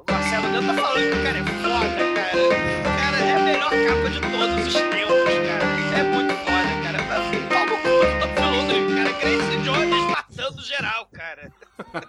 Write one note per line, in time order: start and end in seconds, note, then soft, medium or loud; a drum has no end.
0.08 0.33 D#2 medium
0.08 0.59 D#3 medium
0.08 0.60 G3 medium
0.08 0.42 D4 medium
0.08 0.60 D4 medium
0.08 0.59 G4 medium
0.08 high bongo medium
0.08 high conga soft
0.08 long guiro medium
0.26 high conga soft
0.26 claves medium
0.34 0.51 A#1 medium
0.43 0.77 G4 medium
0.43 high bongo medium
0.43 high conga medium
0.43 short guiro medium
0.60 0.77 G3 medium
0.60 0.77 D4 medium
0.60 0.77 G4 medium
0.60 high conga medium
0.60 short guiro medium
0.77 0.95 D5 medium
0.77 muted steel-string acoustic guitar stroke medium
0.77 high bongo medium
0.77 high conga soft
0.77 long guiro medium
0.77 claves medium
0.94 1.11 D#2 medium
0.94 1.11 G3 medium
0.94 1.12 D4 medium
0.94 1.11 G4 medium
0.94 1.28 A#4 medium
0.94 high conga soft
1.12 1.45 D#2 medium
1.12 1.46 D#3 soft
1.12 1.46 G3 medium
1.12 1.46 D4 medium
1.12 1.47 G4 soft
1.12 high bongo medium
1.12 low bongo medium
1.12 high conga medium
1.12 short guiro medium
1.30 high conga medium
1.30 short guiro medium
1.47 1.71 G#1 medium
1.47 1.98 G#3 medium
1.47 1.98 C4 medium
1.47 1.98 F4 medium
1.47 high bongo medium
1.47 long guiro medium
1.47 claves medium
1.64 1.98 F4 medium
1.64 high bongo soft
1.64 high conga soft
1.73 1.89 D#2 medium
1.82 high bongo medium
1.82 high conga medium
1.82 short guiro medium
1.82 claves medium
1.99 2.15 C4 soft
1.99 2.32 D#4 medium
1.99 2.15 F4 medium
1.99 high conga soft
1.99 short guiro medium
2.16 muted steel-string acoustic guitar stroke medium
2.16 high bongo medium
2.16 high conga soft
2.16 long guiro medium
2.33 2.50 G#1 medium
2.33 2.49 C4 soft
2.33 2.50 F4 medium
2.33 2.50 C5 medium
2.33 high bongo soft
2.33 high conga soft
2.50 2.83 G#1 medium
2.50 2.84 G#3 soft
2.50 2.84 C4 soft
2.50 2.84 D#4 medium
2.50 2.85 F4 medium
2.50 high bongo medium
2.50 low bongo medium
2.50 high conga medium
2.50 short guiro medium
2.50 claves medium
2.68 high bongo soft
2.68 high conga medium
2.68 short guiro medium
2.85 3.10 D#2 medium
2.85 3.36 D#3 medium
2.85 3.36 G3 medium
2.85 3.18 D4 medium
2.85 3.36 D4 medium
2.85 3.35 G4 medium
2.85 high bongo medium
2.85 long guiro medium
3.03 high conga soft
3.03 claves medium
3.11 3.27 A#1 medium
3.19 3.53 G4 medium
3.19 high bongo medium
3.19 high conga medium
3.19 short guiro medium
3.36 3.53 G3 medium
3.36 3.53 D4 medium
3.36 3.53 G4 medium
3.36 high conga medium
3.36 short guiro medium
3.54 3.71 D5 medium
3.54 muted steel-string acoustic guitar stroke medium
3.54 high bongo medium
3.54 high conga soft
3.54 long guiro medium
3.54 claves medium
3.71 3.87 D#2 medium
3.71 3.87 G3 medium
3.71 3.87 D4 medium
3.71 3.87 G4 medium
3.71 4.05 A#4 medium
3.71 high conga soft
3.88 4.21 D#2 medium
3.88 4.22 D#3 soft
3.88 4.22 G3 soft
3.88 4.22 D4 soft
3.88 4.22 G4 medium
3.88 high bongo medium
3.88 low bongo medium
3.88 high conga medium
3.88 short guiro medium
4.05 high conga medium
4.05 short guiro medium
4.22 4.47 G#1 medium
4.22 4.74 G#3 medium
4.22 4.74 C4 medium
4.22 4.74 F4 medium
4.22 high bongo medium
4.22 high conga soft
4.22 long guiro medium
4.22 claves medium
4.40 4.74 F4 medium
4.40 high bongo soft
4.40 high conga soft
4.49 4.65 D#2 medium
4.57 high bongo medium
4.57 high conga medium
4.57 short guiro medium
4.57 claves medium
4.74 4.90 C4 medium
4.74 5.08 D#4 medium
4.74 4.91 F4 medium
4.74 high conga soft
4.74 short guiro medium
4.91 muted steel-string acoustic guitar stroke medium
4.91 high bongo medium
4.91 high conga soft
4.91 long guiro medium
5.09 5.25 G#1 medium
5.09 5.25 C4 medium
5.09 5.25 F4 medium
5.09 5.26 C5 medium
5.09 high bongo soft
5.09 high conga soft
5.26 5.59 G#1 medium
5.26 5.60 G#3 soft
5.26 5.60 C4 medium
5.26 5.60 D#4 medium
5.26 5.60 F4 medium
5.26 high bongo medium
5.26 low bongo medium
5.26 high conga medium
5.26 short guiro medium
5.26 claves medium
5.43 high bongo soft
5.43 high conga medium
5.43 short guiro medium
5.60 5.85 D#2 medium
5.60 6.11 D#3 medium
5.60 6.12 G3 medium
5.60 5.94 D4 medium
5.60 6.11 D4 medium
5.60 6.11 G4 medium
5.60 high bongo medium
5.60 high conga soft
5.60 long guiro medium
5.78 claves medium
5.87 6.03 A#1 medium
5.95 6.29 G4 medium
5.95 high bongo medium
5.95 high conga medium
5.95 short guiro medium
6.12 6.29 G3 soft
6.12 6.29 D4 medium
6.12 6.29 G4 medium
6.12 high conga medium
6.12 short guiro medium
6.29 6.46 D5 medium
6.29 muted steel-string acoustic guitar stroke medium
6.29 high bongo medium
6.29 high conga soft
6.29 long guiro medium
6.29 claves medium
6.47 6.63 D#2 medium
6.47 6.63 G3 soft
6.47 6.64 D4 medium
6.47 6.63 G4 medium
6.47 6.80 A#4 medium
6.47 high conga soft
6.63 6.97 D#2 medium
6.63 6.98 D#3 soft
6.63 6.98 G3 medium
6.63 6.98 D4 medium
6.63 6.98 G4 medium
6.63 high bongo medium
6.63 low bongo medium
6.63 high conga medium
6.63 short guiro medium
6.81 high conga medium
6.81 short guiro medium
6.98 7.23 G#1 medium
6.98 7.50 G#3 medium
6.98 7.50 C4 medium
6.98 7.49 F4 medium
6.98 high bongo medium
6.98 high conga soft
6.98 long guiro medium
6.98 claves medium
7.16 7.49 F4 medium
7.16 high bongo soft
7.16 high conga soft
7.24 7.41 D#2 medium
7.33 high bongo medium
7.33 high conga medium
7.33 short guiro medium
7.33 claves medium
7.50 7.66 C4 soft
7.50 7.84 D#4 medium
7.50 7.67 F4 medium
7.50 high conga soft
7.50 short guiro medium
7.67 muted steel-string acoustic guitar stroke medium
7.67 high bongo medium
7.67 high conga soft
7.67 long guiro medium
7.84 8.01 G#1 medium
7.84 8.01 C4 medium
7.84 8.01 F4 medium
7.84 8.02 C5 medium
7.84 high bongo soft
7.84 high conga soft
8.02 8.35 D2 medium
8.02 8.36 G#3 medium
8.02 8.36 C4 soft
8.02 8.36 D#4 medium
8.02 8.37 F4 medium
8.02 high bongo medium
8.02 low bongo medium
8.02 high conga medium
8.02 short guiro medium
8.02 claves medium
8.19 high bongo soft
8.19 high conga medium
8.19 short guiro medium
8.36 8.61 D#2 medium
8.36 8.87 D#3 medium
8.36 8.88 G3 medium
8.36 8.70 D4 medium
8.36 8.88 D4 medium
8.36 8.87 G4 medium
8.36 high bongo medium
8.36 long guiro medium
8.54 high conga soft
8.54 claves medium
8.62 8.79 A#1 medium
8.71 9.05 G4 medium
8.71 high bongo medium
8.71 high conga medium
8.71 short guiro medium
8.88 9.05 G3 medium
8.88 9.05 D4 medium
8.88 9.05 G4 medium
8.88 high conga medium
8.88 short guiro medium
9.05 9.22 D5 medium
9.05 muted steel-string acoustic guitar stroke medium
9.05 high bongo medium
9.05 high conga soft
9.05 long guiro medium
9.05 claves medium
9.23 9.39 D#2 medium
9.23 9.39 G3 soft
9.23 9.39 D4 medium
9.23 9.39 G4 medium
9.23 9.56 A#4 medium
9.23 high conga soft
9.40 9.73 D#2 loud
9.40 9.74 D#3 medium
9.40 9.74 G3 soft
9.40 9.74 D4 medium
9.40 9.74 G4 medium
9.40 high bongo medium
9.40 low bongo medium
9.40 high conga medium
9.40 short guiro medium
9.57 high conga medium
9.57 short guiro medium
9.74 9.99 G#1 medium
9.74 10.14 G#3 medium
9.74 10.14 C4 medium
9.74 10.14 F4 medium
9.74 high bongo medium
9.74 long guiro medium
9.74 claves medium
9.91 10.14 F4 medium
9.91 high bongo soft
9.91 high conga soft
10.00 10.14 D#2 medium
10.09 high bongo medium
10.09 high conga medium
10.09 short guiro medium
10.09 claves medium